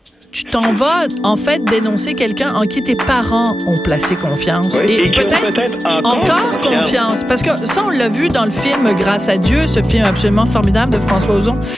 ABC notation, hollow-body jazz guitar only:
X:1
M:4/4
L:1/8
Q:1/4=102
K:Bm
V:1 name="Hollow-body jazz guitar"
z8 | z8 | [A,DFB]4- [A,DFB] [A,DFB] [G,CEB]2 | [G,CEB]4- [G,CEB] [G,CEB] [G,CEB]2 |
[A,DFB]4- [A,DFB] [A,DFB] [A,DFB]2 |]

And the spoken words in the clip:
tu t'en vas en fait dénoncer quelqu'un en qui tes parents ont placé confiance et, peut-être encore, confiance. parce que ça on l'a vu dans le film Grâce à Dieu ce film absolument formidable de François Ozon